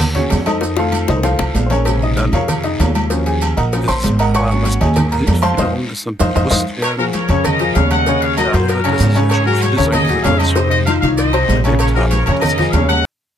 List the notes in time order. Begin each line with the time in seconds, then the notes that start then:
Already playing: D#2
0.01 high conga, low conga, maracas
0.15 C#4 F#4 G#4 C#5, cowbell, high conga, low conga, maracas
0.30 F2, cowbell, high conga, low timbale, low agogo, short guiro, maracas
0.46 D#4 A4 C5 D#5, cowbell, high conga, low agogo, short guiro, maracas
0.61 cowbell, high bongo, long guiro, maracas
0.77 D#3 A3 C4 F4 A4 C5 F5, cowbell, high bongo, high conga, maracas
0.92 cowbell, high conga, low timbale, low agogo, short guiro, maracas
1.08 C2 D#4 A4 C5 D#5, cowbell, high bongo, high conga, short guiro, maracas
1.23 F4 A4 C5 F5, cowbell, low bongo, high conga, low agogo, long guiro, maracas
1.39 C2, cowbell, low bongo, low agogo, maracas
1.54 A#1, cowbell, high conga, low timbale, short guiro, maracas
1.66 C5, cowbell, low bongo, high conga, short guiro
1.71 C#4 G#4 A#4 C#5, low agogo, maracas
1.85 C3 C#3 G#3, cowbell, high conga, low agogo, long guiro, maracas
2.01 D#4 D#5, high conga, maracas
2.17 cowbell, high conga, low timbale, low agogo, short guiro, maracas
2.32 F2 F4 A#4 C#5 F5, cowbell, high conga, low agogo, short guiro, maracas
2.48 cowbell, high conga, low conga, low agogo, long guiro, maracas
2.64 D#4 D#5, cowbell, high conga, maracas
2.79 D#2 F4 A#4 C#5 F5, cowbell, high conga, low timbale, low agogo, short guiro, maracas
2.95 cowbell, high conga, low agogo, short guiro, maracas
3.10 F3 F#3 C#4, cowbell, high conga, long guiro, maracas
3.26 G#4 G#5, cowbell, high conga, maracas
3.41 cowbell, high conga, low timbale, low agogo, short guiro, maracas
3.57 A#1 A#4 D#5 F#5 A#5, cowbell, short guiro, maracas
3.73 F3 F#3 C#4, cowbell, high conga, low agogo, long guiro, maracas
3.88 A#1 C5 C6, cowbell, high conga, low agogo, maracas
4.03 G#1, cowbell, high conga, low timbale, short guiro, maracas
4.19 A#4 D#5 F#5 A#5, cowbell, low agogo, short guiro, maracas
4.34 C#5 F#5 G#5 C#6, cowbell, low agogo, long guiro, maracas
4.50 F#3 A#3 C#4, high conga, maracas
4.65 cowbell, high conga, low timbale, low agogo, short guiro, maracas
4.80 D#2 G#4 C#5 D#5 G#5, cowbell, low agogo, short guiro, maracas
4.96 cowbell, high conga, low conga, low agogo, long guiro, maracas
5.12 A#4 A#5, cowbell, maracas
5.26 F2, cowbell, high conga, low timbale, low agogo, short guiro, maracas
5.42 C5 F5 A5 C6, cowbell, high conga, low agogo, short guiro, maracas
5.57 F2 C5 D#5 F5, cowbell, high conga, high timbale, long guiro, maracas
6.19 F2 C5 D#5 F5, cowbell, high conga, high timbale, long guiro, maracas
6.35 F2 C5 D#5 F5, cowbell, high conga, high timbale, long guiro, maracas
6.50 F2 C5 D#5 F5, cowbell, high conga, high timbale, long guiro, maracas
6.82 A#4 C#5, cowbell, high conga, low agogo, long guiro, maracas
6.98 F3 F4 F#4 G#4 A#4, high conga, maracas
7.13 A#4 C#5, cowbell, high conga, low timbale, low agogo, short guiro, maracas
7.28 F2 C#3 C#4 A#4 C#5, cowbell, high conga, low agogo, short guiro, maracas
7.44 A#4 D#5, cowbell, high conga, low conga, low agogo, long guiro, maracas
7.59 F3 F4 G#4, cowbell, high conga, maracas
7.75 D#2 C#3 C#4 C#5 F5, cowbell, high conga, low timbale, low agogo, short guiro, maracas
7.90 D#5 F#5, cowbell, high conga, low agogo, short guiro, maracas
8.06 C#3 C#4 C#5, cowbell, high conga, long guiro, maracas
8.22 C#5 F5, cowbell, high conga, maracas
8.37 F#3 F#4 A#4 D#5, cowbell, high conga, low timbale, low agogo, short guiro, maracas
8.52 F#2 F#3 F#4 G#4 A#4 C5, cowbell, short guiro, maracas
8.68 F#4 A#4, cowbell, high conga, low agogo, long guiro, maracas
8.84 C#3 C#4 C#5, cowbell, high conga, low agogo, maracas
8.99 G#2, cowbell, high conga, low timbale, short guiro, maracas
9.15 C#3 C#4 C#5, cowbell, high conga, low agogo, short guiro, maracas
9.30 G#4 C#5, cowbell, high conga, low agogo, long guiro, maracas
9.46 F#3 F#4 G#4 A#4, high conga, maracas
9.61 G#4 C#5, cowbell, high conga, low timbale, low agogo, short guiro, maracas
9.77 D#2 C#3 C#4 A#4 C#5, cowbell, low agogo, short guiro, maracas
9.92 G#4 D#5, cowbell, high conga, low conga, low agogo, long guiro, maracas
10.09 F#3 F#4 G#4, cowbell, high conga, low conga, maracas
10.23 F2 C#3 C#4 C#5 F5, cowbell, high conga, low timbale, low agogo, short guiro, maracas
10.38 C5 D#5, cowbell, high conga, low agogo, short guiro, maracas
10.55 C3 C4 C5, cowbell, high conga, long guiro, maracas
10.71 C5 D#5, cowbell, high conga, maracas
10.86 D#3 D#4 F4 C5 F5, cowbell, high conga, low timbale, low agogo, short guiro, maracas
11.01 C2 D#3 D#4 F4 C#5 F5, cowbell, high conga, short guiro, maracas
11.17 C5 D#5, cowbell, high conga, low agogo, long guiro, maracas
11.33 C3 C4 C5, cowbell, high conga, low agogo, maracas
11.48 A#1, cowbell, high conga, low timbale, short guiro, maracas
11.64 C#3 C#4 C#5, cowbell, low agogo, short guiro, maracas
11.79 A#4 C#5, cowbell, low agogo, long guiro, maracas
11.95 F3 F4 F#4 G#4 A#4, high conga, maracas
12.10 A#4 C#5, cowbell, high conga, low timbale, low agogo, short guiro, maracas
12.26 F2 C#3 C#4 A#4 C#5, cowbell, high conga, low agogo, short guiro, maracas
12.41 A#4 D#5, cowbell, high conga, low conga, low agogo, long guiro, maracas
12.58 F3 F4 G#4, cowbell, high conga, low conga, maracas
12.72 D#2 C#3 C#4 C#5 F5, cowbell, high conga, low timbale, low agogo, short guiro, maracas
12.76 C#5
12.89 D#5 F#5, cowbell, high conga, low agogo, short guiro, maracas